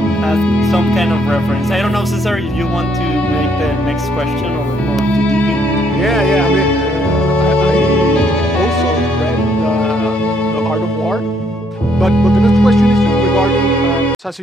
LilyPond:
<<
  \new Staff \with { instrumentName = "Violin" } { \time 6/8 \key a \major \tempo 4. = 51 e'2~ e'8. r16 | d'2. | e'4. a'4. | cis''4. d''4. |
cis''2~ cis''8. r16 | \key e \major gis'2. | }
  \new Staff \with { instrumentName = "Violin" } { \time 6/8 \key a \major gis'2~ gis'16 r8. | fis'4. d'4. | e'4. a'4. | a'4. gis'8 fis'8 gis'8 |
a'2~ a'16 r8. | \key e \major b'2. | }
  \new Staff \with { instrumentName = "Grand piano" } { \time 6/8 \key a \major e,16 e'16 b,16 e'16 b,16 e'16 e,16 b,16 e'16 b,16 e'16 b,16 | b,,16 d'16 fis'16 d'16 fis,16 fis'16 b,,16 d'16 gis'16 d'16 b,16 gis'16 | cis,16 e'16 gis'16 e'16 gis,16 gis'16 cis,16 e'16 a'16 e'16 cis16 a'16 | d,16 fis'16 a'16 fis'16 a,16 a'16 e,16 e'16 gis'16 e'16 b,16 gis'16 |
a,16 e'16 a'16 e'16 e16 a'16 a,16 e'16 a'16 e'16 e16 a'16 | \key e \major <e,, e,>4. <e' gis' b'>4. | }
  \new Staff \with { instrumentName = "Cello" } { \time 6/8 \key a \major gis2~ gis8 r8 | fis4 cis'8 b4. | gis4 d'8 cis'4. | fis4 cis'8 b4. |
a2~ a8 r8 | \key e \major gis4. cis'4. | }
>>